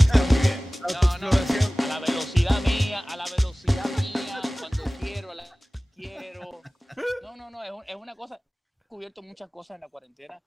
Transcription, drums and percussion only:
0.00 kick medium
0.00 shekere medium
0.14 kick medium
0.14 snare medium
0.14 closed hi-hat soft
0.30 kick medium
0.30 snare medium
0.30 closed hi-hat soft
0.30 shekere soft
0.43 snare soft
0.43 closed hi-hat medium
0.43 shekere medium
0.73 closed hi-hat soft
0.73 shekere soft
0.89 closed hi-hat soft
0.89 shekere medium
1.02 kick medium
1.02 closed hi-hat medium
1.02 shekere medium
1.32 kick medium
1.32 snare medium
1.32 closed hi-hat soft
1.32 shekere medium
1.49 snare medium
1.49 shekere soft
1.60 closed hi-hat medium
1.60 shekere medium
1.79 snare medium
1.91 closed hi-hat soft
1.91 shekere soft
2.06 snare medium
2.06 closed hi-hat soft
2.06 shekere medium
2.20 closed hi-hat medium
2.20 shekere medium
2.36 kick medium
2.36 shekere medium
2.50 kick medium
2.50 snare medium
2.50 closed hi-hat soft
2.66 kick medium
2.66 snare medium
2.66 closed hi-hat soft
2.66 shekere soft
2.80 closed hi-hat medium
2.80 shekere medium
3.09 closed hi-hat soft
3.09 shekere soft
3.25 closed hi-hat soft
3.25 shekere medium
3.38 kick medium
3.38 closed hi-hat medium
3.38 shekere medium
3.68 kick medium
3.68 snare medium
3.68 closed hi-hat medium
3.68 shekere medium
3.84 snare medium
3.84 closed hi-hat medium
3.84 shekere soft
3.97 closed hi-hat medium
3.97 shekere medium
4.15 snare medium
4.27 closed hi-hat medium
4.27 shekere soft
4.43 snare medium
4.43 closed hi-hat soft
4.43 shekere medium
4.56 closed hi-hat medium
4.56 shekere medium
4.73 kick medium
4.73 shekere medium
4.85 kick medium
4.85 snare medium
4.85 closed hi-hat soft
5.02 kick medium
5.02 snare medium
5.02 closed hi-hat soft
5.02 shekere soft
5.15 closed hi-hat medium
5.15 shekere medium
5.45 closed hi-hat soft
5.45 shekere soft
5.61 closed hi-hat soft
5.61 shekere medium
5.74 kick medium
5.74 closed hi-hat medium
5.74 shekere medium
6.04 kick medium
6.04 snare medium
6.04 closed hi-hat soft
6.04 shekere medium
6.21 snare medium
6.21 shekere soft
6.34 closed hi-hat medium
6.34 shekere medium
6.52 snare medium
6.64 open hi-hat medium
6.64 shekere soft
6.80 snare medium
6.80 closed hi-hat soft
6.80 shekere medium
6.93 closed hi-hat medium
6.93 shekere medium
7.09 kick medium
7.09 shekere medium
7.23 kick medium
7.23 snare medium
7.23 closed hi-hat soft
7.39 kick medium
7.39 snare medium
7.39 closed hi-hat soft
7.39 shekere soft
7.52 closed hi-hat medium
7.52 shekere medium
7.82 kick medium
7.82 open hi-hat soft
7.82 shekere soft
7.97 snare soft
7.97 closed hi-hat soft
7.97 shekere medium

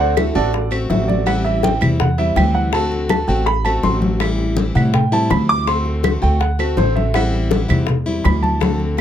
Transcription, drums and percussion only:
0.00 high conga soft
0.17 high bongo medium
0.17 high conga medium
0.17 claves medium
0.35 high bongo soft
0.35 high conga soft
0.54 high bongo medium
0.54 high conga soft
0.72 high bongo soft
0.72 high conga soft
0.72 claves medium
0.90 high bongo soft
0.90 low bongo medium
0.90 high conga medium
1.09 high conga medium
1.27 high bongo medium
1.27 high conga soft
1.27 claves medium
1.45 high bongo soft
1.45 high conga soft
1.63 high bongo medium
1.63 high conga loud
1.82 high bongo soft
1.82 high conga soft
1.82 low conga medium
1.82 claves medium
2.00 high bongo medium
2.00 high conga soft
2.00 low conga medium
2.18 high bongo soft
2.18 high conga soft
2.36 high bongo soft
2.36 low bongo medium
2.36 high conga medium
2.36 claves medium
2.73 high bongo medium
2.73 high conga soft
2.92 high bongo soft
2.92 high conga soft
3.09 high bongo medium
3.09 high conga medium
3.09 claves medium
3.28 high bongo soft
3.28 high conga soft
3.47 high bongo medium
3.47 high conga soft
3.65 high bongo soft
3.65 high conga soft
3.65 claves medium
3.83 high bongo soft
3.83 low bongo medium
3.83 high conga medium
4.02 high conga medium
4.20 high bongo medium
4.20 high conga soft
4.20 claves medium
4.38 high bongo soft
4.38 high conga soft
4.56 high bongo medium
4.56 high conga loud
4.75 high bongo soft
4.75 high conga soft
4.75 low conga medium
4.75 claves medium
4.94 high bongo medium
4.94 high conga soft
4.94 low conga medium
5.12 high bongo soft
5.12 high conga soft
5.30 high bongo soft
5.30 low bongo medium
5.30 high conga medium
5.30 claves medium
5.67 high bongo medium
5.67 high conga soft
5.86 high bongo soft
5.86 high conga soft
6.04 high bongo medium
6.04 high conga medium
6.04 claves medium
6.22 high bongo soft
6.22 high conga soft
6.41 high bongo medium
6.41 high conga soft
6.59 high bongo soft
6.59 high conga soft
6.59 claves medium
6.78 high bongo soft
6.78 low bongo medium
6.78 high conga medium
6.97 high conga medium
7.14 high bongo medium
7.14 high conga soft
7.14 claves medium
7.33 high bongo soft
7.33 high conga soft
7.51 high bongo medium
7.51 high conga medium
7.69 high bongo soft
7.69 high conga soft
7.69 low conga medium
7.69 claves medium
7.87 high bongo medium
7.87 high conga soft
7.87 low conga medium
8.06 high bongo soft
8.06 high conga soft
8.25 high bongo soft
8.25 low bongo medium
8.25 high conga medium
8.25 claves medium
8.44 high conga medium
8.61 high bongo medium
8.61 high conga loud
8.79 high bongo soft

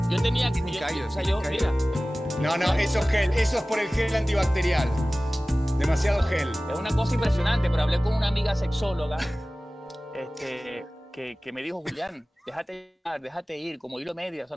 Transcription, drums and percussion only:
0.03 cabasa soft
0.18 kick loud
0.18 cross-stick medium
0.18 open hi-hat medium
0.18 cabasa soft
0.38 cabasa soft
0.54 cabasa medium
0.73 open hi-hat soft
0.73 cabasa soft
0.89 open hi-hat medium
0.89 cabasa soft
1.09 cabasa soft
1.25 kick loud
1.25 cabasa medium
1.44 open hi-hat soft
1.44 cabasa soft
1.59 kick loud
1.59 open hi-hat medium
1.59 cabasa soft
1.79 open hi-hat soft
1.79 cabasa soft
1.95 low conga medium
1.95 cabasa medium
2.15 open hi-hat soft
2.15 low conga soft
2.15 cabasa soft
2.25 low conga soft
2.30 open hi-hat medium
2.30 cabasa soft
2.37 low conga soft
2.51 open hi-hat soft
2.51 cabasa soft
2.66 kick loud
2.66 cabasa medium
2.86 open hi-hat soft
2.86 cabasa soft
3.01 kick loud
3.01 cross-stick medium
3.01 open hi-hat medium
3.01 cabasa soft
3.22 cabasa soft
3.37 kick medium
3.37 cabasa medium
3.57 open hi-hat soft
3.57 cabasa soft
3.72 open hi-hat medium
3.72 cabasa soft
3.93 cabasa soft
4.08 cabasa medium
4.27 open hi-hat soft
4.27 cabasa soft
4.43 kick loud
4.43 open hi-hat medium
4.43 cabasa soft
4.62 open hi-hat soft
4.62 cabasa soft
4.78 low conga medium
4.78 cabasa medium
4.97 open hi-hat soft
4.97 low conga medium
4.97 cabasa soft
5.13 open hi-hat medium
5.13 cabasa soft
5.33 open hi-hat soft
5.33 cabasa soft
5.48 kick medium
5.48 cabasa medium
5.68 open hi-hat soft
5.68 cabasa soft
5.84 kick loud
5.84 cross-stick medium
5.84 open hi-hat medium
5.84 cabasa soft
6.04 open hi-hat soft
6.04 cabasa soft
6.39 open hi-hat soft
6.39 cabasa soft
6.54 open hi-hat medium
6.54 cabasa soft
6.75 cabasa soft
6.89 kick medium
6.89 open hi-hat soft
6.89 cabasa medium
7.10 open hi-hat soft
7.10 cabasa soft
7.25 kick loud

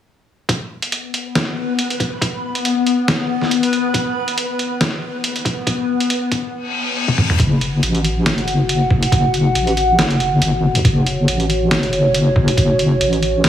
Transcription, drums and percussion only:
0.49 kick loud
0.49 closed hi-hat medium
0.82 closed hi-hat medium
0.92 closed hi-hat medium
1.14 closed hi-hat medium
1.35 snare loud
1.35 closed hi-hat medium
1.79 closed hi-hat medium
1.90 closed hi-hat medium
2.00 kick loud
2.00 closed hi-hat medium
2.22 kick loud
2.22 closed hi-hat medium
2.55 closed hi-hat medium
2.65 closed hi-hat medium
2.87 closed hi-hat soft
3.08 snare loud
3.08 closed hi-hat medium
3.41 snare soft
3.51 closed hi-hat medium
3.63 closed hi-hat medium
3.73 closed hi-hat medium
3.94 kick loud
3.94 closed hi-hat medium
4.28 closed hi-hat medium
4.38 closed hi-hat medium
4.59 closed hi-hat soft
4.81 snare loud
4.81 closed hi-hat medium
5.24 closed hi-hat medium
5.36 closed hi-hat soft
5.45 kick loud
5.45 closed hi-hat medium
5.67 kick loud
5.67 closed hi-hat medium
6.00 closed hi-hat soft
6.10 closed hi-hat medium
6.32 kick medium
6.32 closed hi-hat soft
7.08 high tom soft
7.18 mid tom medium
7.30 mid tom medium
7.39 kick loud
7.39 closed hi-hat medium
7.61 closed hi-hat medium
7.83 closed hi-hat medium
7.95 closed hi-hat soft
8.04 closed hi-hat medium
8.26 snare loud
8.26 closed hi-hat medium
8.38 closed hi-hat soft
8.48 closed hi-hat medium
8.69 closed hi-hat medium
8.91 kick loud
9.03 closed hi-hat medium
9.12 kick loud
9.12 closed hi-hat medium
9.34 closed hi-hat medium
9.55 closed hi-hat medium
9.67 closed hi-hat soft
9.77 closed hi-hat medium
9.99 snare loud
9.99 closed hi-hat medium
10.10 closed hi-hat soft
10.20 closed hi-hat medium
10.42 closed hi-hat medium
10.75 closed hi-hat medium
10.85 kick loud
10.85 closed hi-hat medium
11.06 closed hi-hat medium
11.28 closed hi-hat medium
11.40 closed hi-hat soft
11.50 closed hi-hat soft
11.71 snare loud
11.71 closed hi-hat medium
11.83 closed hi-hat soft
11.93 closed hi-hat medium
12.14 closed hi-hat medium
12.36 kick loud
12.48 closed hi-hat medium
12.57 kick loud
12.57 closed hi-hat medium
12.79 closed hi-hat medium
13.01 closed hi-hat medium
13.13 closed hi-hat soft
13.23 closed hi-hat medium
13.44 snare loud
13.44 closed hi-hat medium

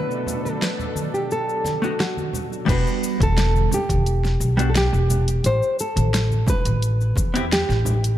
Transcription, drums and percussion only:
0.11 cabasa soft
0.27 low conga medium
0.27 cabasa medium
0.45 high conga medium
0.45 cabasa soft
0.62 snare medium
0.62 cabasa soft
0.79 muted conga soft
0.79 low conga medium
0.79 cabasa soft
0.96 high conga medium
0.96 cabasa medium
1.15 cabasa soft
1.31 cabasa soft
1.49 cabasa soft
1.65 snare soft
1.65 muted conga medium
1.65 high conga medium
1.65 cabasa medium
1.82 muted conga medium
1.82 cabasa soft
2.00 snare medium
2.00 cabasa soft
2.17 muted conga soft
2.17 high conga medium
2.17 cabasa soft
2.33 low conga medium
2.33 cabasa medium
2.53 cabasa soft
2.68 kick loud
2.68 closed hi-hat soft
2.68 crash loud
2.68 cabasa soft
2.87 cabasa soft
3.04 cabasa medium
3.20 kick loud
3.20 closed hi-hat medium
3.20 high conga medium
3.20 cabasa soft
3.38 snare loud
3.38 closed hi-hat soft
3.38 cabasa soft
3.54 high conga medium
3.54 cabasa soft
3.71 low conga medium
3.71 cabasa medium
3.89 kick medium
3.89 closed hi-hat medium
3.89 high conga loud
3.89 cabasa soft
4.06 closed hi-hat soft
4.06 cabasa soft
4.24 snare soft
4.24 cabasa soft
4.40 muted conga medium
4.40 cabasa medium
4.59 closed hi-hat medium
4.59 cabasa soft
4.75 snare loud
4.75 closed hi-hat soft
4.75 cabasa soft
4.94 cabasa soft
5.10 muted conga medium
5.10 low conga medium
5.10 cabasa medium
5.28 closed hi-hat medium
5.28 cabasa soft
5.44 closed hi-hat soft
5.44 cabasa soft
5.63 cabasa soft
5.79 cabasa medium
5.96 closed hi-hat medium
5.96 high conga loud
5.96 cabasa soft
6.14 snare loud
6.14 closed hi-hat soft
6.14 cabasa soft
6.30 muted conga soft
6.30 high conga medium
6.30 cabasa soft
6.46 kick loud
6.46 low conga loud
6.46 cabasa medium
6.65 closed hi-hat medium
6.65 high conga medium
6.65 cabasa soft
6.82 closed hi-hat soft
6.82 cabasa soft
7.01 cabasa soft
7.16 kick medium
7.16 muted conga medium
7.16 cabasa medium
7.34 closed hi-hat medium
7.34 muted conga medium
7.34 cabasa soft
7.52 snare loud
7.52 closed hi-hat soft
7.52 cabasa soft
7.70 snare soft
7.70 cabasa soft
7.85 low conga loud
7.85 cabasa medium
8.04 closed hi-hat medium
8.04 cabasa soft

